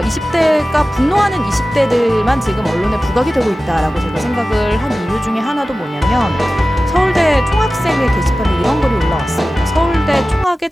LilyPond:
<<
  \new Staff \with { instrumentName = "Clean electric guitar" } { \time 4/4 \key e \minor \tempo 4 = 160 b'8. a'8. g'4 a'8 b'8 g'8 | b'8. a'8. g'4 a'8 b'8 g'8 | b'8. a'8. g'4 a'8 b'8 g'8 | b'8. a'8. g'4 a'8 b'8 a'8 |
b'8 a'8 g'8 b'4 g'4 g'8 | b'8 a'8 g'8 b'4 a'4 a'8 | b'8 a'8 g'8 b'4 a'4 a'8 | }
  \new Staff \with { instrumentName = "Overdriven electric guitar" } { \time 4/4 \key e \minor <g d' e' b'>8 <g d' e' b'>4 <e g d' e' b'>8. <e g d' e' b'>4 <d' e' b'>8. | <a c' e' b'>8 <a c' e' b'>4 <a, e a c' e' b'>8. <a, e a c' e' b'>4 <a c' e' b'>8. | <g d' g' a'>8 <g d' g' a'>4 <d g d' g' a'>8. <d g d' g' a'>4 <d' g' a'>8. | <g d' g' a'>8 <g d' g' a'>4 <g d' g' a'>8. <g d' g' a'>4 <d' g' a'>8. |
<e g d' e' b'>8. <d' e' b'>8. <g d' e' b'>4 <g d' e' b'>8 <g d' e' b'>16 <d' e' b'>8. | <a, e a c' e' b'>8. <a c' e' b'>8. <a c' e' b'>4 <a c' e' b'>8 <a c' e' b'>16 <a c' e' b'>8. | <d g d' g' a'>8. <d' g' a'>8. <d' g' a'>4 <g d' g' a'>8 <g d' g' a'>16 <d' g' a'>8. | }
  \new Staff \with { instrumentName = "Picked electric bass" } { \clef bass \time 4/4 \key e \minor e,,8 e,,8. r16 e,,8 fis,,8 g,,8 e,,8 a,,8 | a,,8 a,,8. r16 a,,8 b,,8 c,8 a,,8 d,8 | d,8 d,8. r16 d,8 e,8 fis,8 d,8 g,8 | g,,8 g,,8. r16 g,,8 r2 |
e,,8. fis,,8. g,,4 b,,8 fis,,8 g,,8 | a,,8. b,,8. c,4 e,8 b,,8 c,8 | d,8. e,8. fis,4 g,8 d,8 fis,,8 | }
  \new DrumStaff \with { instrumentName = "Drums" } \drummode { \time 4/4 <hh bd>8 hh8 <hh sn>8 hh8 <hh bd>8 <hh bd>8 <hh sn>8 hho8 | <hh bd>8 hh8 <hh sn>8 hh8 <hh bd>8 <hh bd>8 <hh sn>8 <hho bd>8 | <hh bd>8 hh8 <hh sn>8 hh8 <hh bd>8 <hh bd>8 <hh sn>8 hho8 | <hh bd>8 <hh bd>8 <hh sn>8 hh8 r4 r4 |
<cymc bd>8 cymr8 <cymr sn>8 <bd cymr>8 <bd cymr>8 <bd cymr>8 <cymr sn>8 <bd cymr>8 | <bd cymr>8 cymr8 <cymr sn>8 <bd cymr sn>8 <bd cymr>8 <bd cymr>8 <cymr sn>8 <bd cymr>8 | <bd cymr>8 cymr8 <cymr sn>8 <bd cymr sn>8 <bd cymr>8 <bd cymr>8 <cymr sn>8 <bd cymr>8 | }
>>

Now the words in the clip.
20대가 분노하는 20대들만 지금 언론에 부각이 되고 있다라고 제가 생각을 한 이유 중에 하나도 뭐냐면 서울대 총학생회 게시판에 이런 글이 올라왔습니다. 서울대 총학의